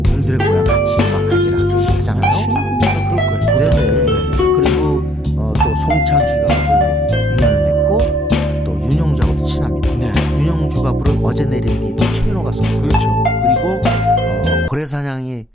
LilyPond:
<<
  \new Staff \with { instrumentName = "Clean electric guitar" } { \time 12/8 \key d \mixolydian \tempo 4. = 65 r8 a'8 d''8 a'8 f'4 r8 a''8 gis''8 g''8 e''8 d''8 | b'8 a'8 fis'4 r4 a''8 f''8 d''8 f''8 d''8 c''8 | d''2 r1 | r2. a''8 f''8 c''8 f''8 c''8 c''8 | }
  \new Staff \with { instrumentName = "Tonewheel organ" } { \time 12/8 \key d \mixolydian <a b f' g'>1. | <e c' d' fis'>1. | <d' e' fis' c''>1. | <a cis' g' a'>1. | }
  \new Staff \with { instrumentName = "Fingered electric bass" } { \clef bass \time 12/8 \key d \mixolydian g,,4. g,,4 g,,8 g,,4. g,,4 a,,8 | d,4. d,4 d,8 d,4. d,4 a,,8 | d,4. d,4 d,8 d,4. d,4 b,,8 | a,,4. a,,4 a,,8 a,,4. a,,4 e,8 | }
  \new DrumStaff \with { instrumentName = "Drums" } \drummode { \time 12/8 <hh bd>4 <hh bd>8 <hh sn>4 hh8 <hh bd>4 hh8 <hh sn>4 hh8 | <hh bd>4 <hh bd>8 <hh sn>4 hh8 <hh bd>4 hh8 <hh sn>4 hh8 | <hh bd>4 <hh bd>8 <hh sn>4 hh8 <hh bd>4 <hh bd>8 <hh sn>4 hh8 | <hh bd>4 <hh bd>8 <hh sn>4 <hh sn>8 <hh bd>4 hh8 <hh sn>4 hh8 | }
>>